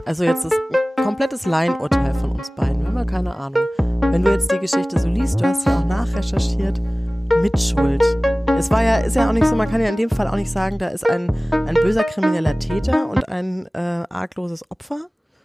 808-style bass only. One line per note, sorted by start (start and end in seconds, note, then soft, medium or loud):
1.91 2.36 A#1 loud
2.62 3.29 A#1 loud
3.79 4.46 A#1 loud
4.96 5.33 A#1 loud
5.31 5.42 A#2 loud
5.66 6.34 A#1 loud
6.37 7.50 A#1 loud
7.54 8.67 A#1 loud
8.71 9.39 A#1 loud
9.41 9.86 D#1 loud
10.12 10.79 D#1 loud
11.29 11.96 D#1 loud
12.46 12.83 D#1 loud
12.81 12.92 D#2 loud
13.16 13.21 F1 loud